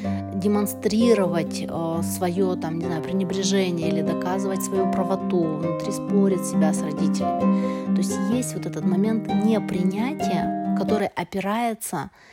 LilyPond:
\new Staff \with { instrumentName = "Nylon-string guitar" } { \time 3/4 \key c \minor \tempo 4 = 66 << { d''4 c''4 r4 | <c' g'>4 <g' ees''>4 <f' d''>4 | <ees' c''>4. <d' bes'>16 <f' d''>16 <ees' c''>8. <c' aes'>16 | <ees' bes'>4 <bes' g''>4 <aes' f''>8. <f' d''>16 | } \\ { g,8 c'8 g8 c'8 g,8 <b d'>8 | c16 c'16 g16 c'16 g16 c'16 g16 c'16 g16 c'16 g16 c'16 | ees16 c'16 g16 c'16 g16 c'16 g16 c'16 g16 c'16 g8 | ees16 ees'16 g16 ees'16 g16 ees'16 g16 ees'16 g16 ees'16 g16 ees'16 | } >> }